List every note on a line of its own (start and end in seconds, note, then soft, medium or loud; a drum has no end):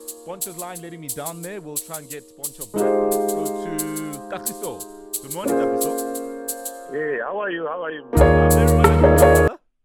0.00 2.72 A#3 medium
0.00 2.73 D#4 medium
0.00 2.74 F4 medium
0.00 2.75 G#4 medium
0.00 2.76 C#5 medium
0.08 cabasa soft
0.42 cabasa medium
0.59 cabasa soft
0.75 cabasa soft
1.09 cabasa medium
1.26 cabasa soft
1.43 cabasa soft
1.76 cabasa medium
1.94 cabasa soft
2.10 cabasa soft
2.44 cabasa medium
2.61 cabasa soft
2.74 5.41 G#3 medium
2.74 5.42 D#4 medium
2.74 5.43 F4 medium
2.78 5.44 G4 medium
2.78 5.45 C5 medium
2.78 cabasa soft
3.12 cabasa medium
3.29 cabasa soft
3.46 cabasa soft
3.79 cabasa medium
3.96 cabasa soft
4.13 cabasa soft
4.46 cabasa medium
4.63 cabasa soft
4.80 cabasa soft
5.14 cabasa medium
5.31 cabasa soft
5.44 8.11 A#3 medium
5.44 8.12 C#4 medium
5.44 8.13 F4 medium
5.44 cabasa soft
5.49 8.14 G#4 medium
5.49 8.15 C5 medium
5.81 cabasa medium
5.98 cabasa soft
6.15 cabasa soft
6.49 cabasa medium
6.66 cabasa soft
8.13 9.48 D#2 medium
8.13 8.93 A#3 medium
8.13 8.94 D#4 medium
8.13 kick loud
8.17 8.95 F4 medium
8.17 8.96 G#4 medium
8.17 8.97 C#5 loud
8.17 cabasa soft
8.51 cabasa medium
8.68 cabasa soft
8.84 cross-stick medium
8.84 cabasa soft
8.99 9.13 A#3 medium
8.99 9.14 D#4 medium
8.99 9.14 F4 medium
8.99 9.15 G#4 medium
9.04 9.15 C#5 medium
9.14 9.48 A#3 medium
9.14 9.48 D#4 medium
9.14 cabasa medium
9.18 9.48 F4 medium
9.18 9.48 G#4 medium
9.18 9.48 C#5 loud
9.35 cabasa soft